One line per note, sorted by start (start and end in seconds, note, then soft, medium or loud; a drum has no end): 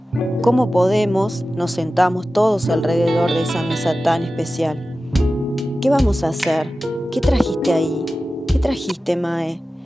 0.13 2.60 B2 medium
0.13 2.61 A3 soft
0.13 2.62 D4 medium
0.18 2.63 E4 medium
0.18 2.63 F#4 soft
0.18 2.64 C#5 medium
2.63 5.10 B2 soft
2.63 5.11 A3 soft
2.63 5.12 D4 soft
2.68 5.13 E4 soft
2.68 5.13 F#4 soft
2.68 5.14 A4 medium
3.07 3.27 F#4 soft
3.07 3.27 A4 soft
3.28 3.48 D4 medium
3.28 3.48 F#4 medium
3.49 3.69 C#4 soft
3.49 3.69 E4 medium
3.70 4.92 B3 soft
3.70 4.91 D4 soft
5.13 7.60 C#3 medium
5.13 7.61 B3 soft
5.13 6.79 D#4 soft
5.13 kick medium
5.13 closed hi-hat medium
5.18 6.80 F4 medium
5.18 6.81 G#4 medium
5.58 closed hi-hat soft
5.99 kick medium
5.99 closed hi-hat soft
6.40 finger snap medium
6.40 closed hi-hat soft
6.81 7.23 F4 soft
6.81 7.22 A#4 soft
6.81 closed hi-hat soft
7.23 7.44 F4 soft
7.23 7.44 B4 medium
7.23 kick medium
7.23 closed hi-hat soft
7.46 7.85 D#4 soft
7.46 7.85 G#4 medium
7.62 8.91 C#4 medium
7.62 8.91 E4 medium
7.62 closed hi-hat medium
7.68 8.91 F#4 medium
7.68 8.91 A4 medium
8.07 closed hi-hat soft
8.49 kick medium
8.49 closed hi-hat medium